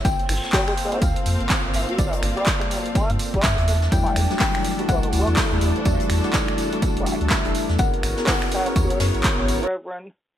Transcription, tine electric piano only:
X:1
M:4/4
L:1/16
Q:"Swing 16ths" 1/4=124
K:Edor
V:1 name="Tine electric piano"
z16 | z16 | [F,G,A,DE]3 [F,G,A,DE]4 [G,A,DEF]3 [G,A,DEF]3 [G,A,DEA]3 | [G,A,DEF]3 [G,A,DEF]4 [G,A,DEF]3 [G,A,DEF]3 [G,A,DEA]3 |
[B,CF^G^A]3 [B,CFGA]4 [B,CFGA]3 [B,CFGA]3 [B,CFGc]3 |]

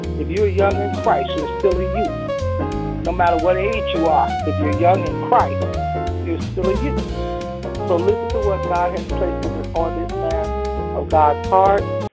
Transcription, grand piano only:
X:1
M:3/4
L:1/8
Q:"Swing" 1/4=179
K:Ebdor
V:1 name="Grand piano"
[F,B,EAc]2 z [G,CFBe]3 | [G,CFBe]4- [G,CFBe] z | [E,A,DGc] z2 [E,A,DGc]3 | z4 z [F,B,EAd]- |
[F,B,EAd]2 z [A,DGcf]2 [E,A,DGc]- | [E,A,DGc]2 z [F,B,EAd] z [CEFG=A]- | [CEFG=A]2 z3 [F,B,E_Ac]- | [K:Bbdor] [F,B,EAc]2 z [C,G,FBd]3 |
z3 [F,B,EAc]3 | [F,B,EAc]2 [G,CFBd] z3 | z4 [F,B,EAc]2 | [F,B,EAc] z2 [F,B,EAd]3 |]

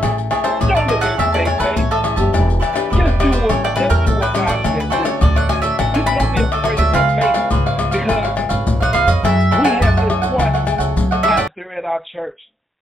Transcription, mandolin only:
X:1
M:4/4
L:1/16
Q:1/4=104
K:A
V:1 name="Mandolin"
z3 =c ^c d ^d f e =d c B c A z2 | z6 d =c ^c d B _B A =B c d | c B =c ^c d f g e f g b g f A c e | ^e4 z8 z f e ^d |
e3 g a2 z8 e d |]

